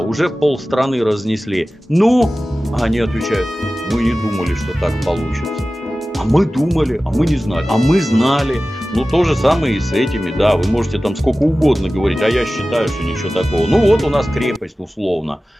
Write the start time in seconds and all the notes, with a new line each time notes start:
Already playing: B2 D3 F#3 A3 C#4 D4 F#4 A4 C#5
0.13 muted conga, low conga, shaker
0.27 shaker
0.41 shaker
0.55 muted conga, shaker
0.69 high conga
0.83 shaker
0.97 shaker
1.11 muted conga, shaker
1.26 shaker
1.38 high conga, shaker
1.53 muted conga, shaker
1.67 shaker
1.82 shaker
1.95 shaker
2.08 muted conga, high conga, shaker
2.21 C#2 B3 D#4 E4 G#4, kick, closed hi-hat, crash, muted conga, shaker
2.37 closed hi-hat, low conga, shaker
2.50 C#2
2.63 B3 D#4 E4 G#4, closed hi-hat, muted conga, shaker
2.78 kick, snare, closed hi-hat, shaker
2.92 B1, closed hi-hat, high conga, shaker
3.06 C#2 D#5
3.19 B3 D#4 E4 G#4, closed hi-hat, muted conga, shaker
3.34 kick, closed hi-hat, shaker
3.50 shaker
3.59 B3 D#4, mid tom, muted conga, high conga
3.64 E4 G#4
3.77 closed hi-hat, shaker
3.90 C#5, kick, snare, closed hi-hat, shaker
4.05 C#2, closed hi-hat, shaker
4.19 mid tom, muted conga
4.33 closed hi-hat, high conga, shaker
4.46 C#2 B4, kick, closed hi-hat, shaker
4.61 closed hi-hat, muted conga, low conga, shaker
4.74 C#2 A4, mid tom
4.87 B3 D#4 E4 G#4, closed hi-hat, mid tom, shaker
5.02 G#4, kick, snare, closed hi-hat, shaker
5.17 B1, closed hi-hat, muted conga, high conga, shaker
5.31 C#2
5.43 B3 D#4 E4 G#4, closed hi-hat, shaker
5.58 kick, closed hi-hat, muted conga, shaker
5.74 shaker
5.82 B3 D#4
5.86 E4 G#4, high conga
6.01 closed hi-hat, shaker
6.15 kick, snare, closed hi-hat, muted conga, shaker
6.29 C#2, closed hi-hat, shaker
6.56 closed hi-hat, muted conga, high conga, shaker
6.71 B1, kick, closed hi-hat, shaker
6.84 closed hi-hat, low conga, shaker
6.99 B1
7.11 C#4 D4 F#4 A4, closed hi-hat, muted conga, shaker
7.27 kick, snare, closed hi-hat, shaker
7.41 A1, closed hi-hat, high conga, shaker
7.55 B1 E5, muted conga
7.67 C#4 D4 F#4 A4, closed hi-hat, shaker
7.83 kick, closed hi-hat, shaker
7.98 shaker
8.07 B3 D4
8.11 F#4 A4, mid tom, muted conga, high conga
8.25 closed hi-hat, shaker
8.39 D5, kick, snare, closed hi-hat, shaker
8.54 B1, closed hi-hat, muted conga, shaker
8.67 mid tom
8.81 closed hi-hat, high conga, shaker
8.95 B1 C#5, kick, closed hi-hat, shaker
9.09 closed hi-hat, muted conga, low conga, shaker
9.23 B1, mid tom
9.36 C#4 D4 F#4 A4, closed hi-hat, mid tom, shaker
9.51 B4, kick, snare, closed hi-hat, muted conga, shaker
9.65 A1, closed hi-hat, high conga, shaker
9.79 B1
9.92 C#4 D4 F#4, closed hi-hat, shaker
9.96 A4
10.07 kick, closed hi-hat, muted conga, shaker
10.22 shaker
10.31 C#4 D4
10.36 F#1 F#4 A4, high conga
10.49 closed hi-hat, muted conga, shaker
10.63 kick, snare, closed hi-hat, shaker
10.77 closed hi-hat, shaker
11.05 closed hi-hat, muted conga, high conga, shaker
11.19 C#2 C#3 E3 G#3 B3 D#5, kick, closed hi-hat, muted conga, shaker
11.33 closed hi-hat, low conga, shaker
11.48 C#2
11.59 B3 D#4 E4 G#4, closed hi-hat, muted conga, shaker
11.75 kick, snare, closed hi-hat, shaker
11.89 B1, closed hi-hat, high conga, shaker
12.03 C#2 D#5
12.16 B3 D#4 E4 G#4, closed hi-hat, muted conga, shaker
12.31 kick, closed hi-hat, shaker
12.46 shaker
12.55 B3 D#4, mid tom, muted conga, high conga
12.60 E4 G#4
12.74 closed hi-hat, shaker
12.87 C#5, kick, snare, closed hi-hat, shaker
13.02 C#2, closed hi-hat, shaker
13.15 B4, mid tom, muted conga
13.30 closed hi-hat, high conga, shaker
13.43 C#2, kick, closed hi-hat, shaker
13.58 closed hi-hat, muted conga, low conga, shaker
13.71 C#2, mid tom
13.84 B3 D#4 E4 G#4, closed hi-hat, mid tom, shaker
13.99 G#4, kick, snare, closed hi-hat, shaker
14.14 B1, closed hi-hat, muted conga, high conga, shaker
14.27 C#2
14.40 B3 D#4 E4 G#4, closed hi-hat, shaker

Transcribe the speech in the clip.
Уже полстраны разнесли. Ну, они отвечают, мы не думали, что так получится. А мы думали, а мы не знали. А мы знали. Ну, то же самое и с этими, да. Вы можете там сколько угодно говорить, а я считаю, что ничего такого. Ну, вот у нас крепость условно.